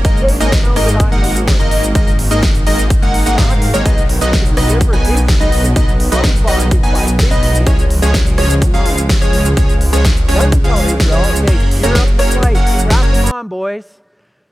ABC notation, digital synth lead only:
X:1
M:4/4
L:1/16
Q:1/4=126
K:C#mix
V:1 name="Digital synth lead"
d z2 d z2 d z2 f2 z2 d2 z | d z2 d z2 d z2 f2 f e3 c | d z2 d z2 d z2 g2 z2 d2 z | d z2 d z2 d z2 g2 z2 d2 z |
c z2 c z2 c z2 e2 z2 c2 z | c z2 c z2 c z2 e2 z2 c2 z | c z2 c z2 c z2 f2 z2 c2 z |]